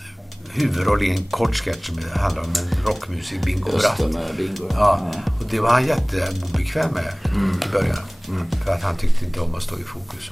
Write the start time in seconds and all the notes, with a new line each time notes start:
0.32 closed hi-hat
0.46 closed hi-hat
0.60 closed hi-hat
0.74 closed hi-hat
0.78 closed hi-hat
0.81 closed hi-hat
0.85 kick, closed hi-hat
0.88 closed hi-hat
0.95 closed hi-hat
0.99 closed hi-hat
1.02 closed hi-hat
1.17 closed hi-hat
1.31 closed hi-hat
1.45 kick, closed hi-hat
1.59 closed hi-hat
1.73 closed hi-hat
1.87 closed hi-hat
1.94 closed hi-hat
2.01 closed hi-hat
2.08 closed hi-hat
2.16 kick, closed hi-hat
2.18 closed hi-hat
2.20 closed hi-hat
2.23 closed hi-hat
2.25 closed hi-hat
2.27 closed hi-hat
2.30 closed hi-hat
2.44 closed hi-hat
2.58 closed hi-hat
2.72 kick, closed hi-hat
2.86 closed hi-hat
2.91 closed hi-hat
2.96 closed hi-hat
3.01 closed hi-hat
3.43 kick, closed hi-hat
3.57 closed hi-hat
3.71 closed hi-hat
4.00 kick, closed hi-hat
4.28 closed hi-hat
4.42 closed hi-hat
4.47 closed hi-hat
4.52 closed hi-hat
4.56 closed hi-hat
4.70 kick, closed hi-hat
4.85 closed hi-hat
4.99 closed hi-hat
5.13 closed hi-hat
5.27 kick
5.41 closed hi-hat
5.55 closed hi-hat
5.69 closed hi-hat
5.84 closed hi-hat
5.88 closed hi-hat
5.93 closed hi-hat
5.98 kick, closed hi-hat
6.12 closed hi-hat
6.26 closed hi-hat
6.31 closed hi-hat
6.35 closed hi-hat
6.40 closed hi-hat
6.45 closed hi-hat
6.47 closed hi-hat
6.50 closed hi-hat
6.54 kick, closed hi-hat
6.69 closed hi-hat
6.83 closed hi-hat
6.97 closed hi-hat
7.11 closed hi-hat
7.25 kick
7.53 closed hi-hat
7.82 kick, closed hi-hat
7.84 kick
7.86 kick
7.89 kick
7.91 kick
7.94 kick, closed hi-hat
8.10 closed hi-hat
8.24 closed hi-hat
8.38 closed hi-hat
8.52 kick, closed hi-hat
8.67 closed hi-hat
8.81 closed hi-hat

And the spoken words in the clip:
huvudroll i en kort sketch som handlar om en rockmusik, Bingo Bratt. bingo. Ja, och det var han jätteobekväm med Mm. i början. För att han tyckte inte om att stå i fokus.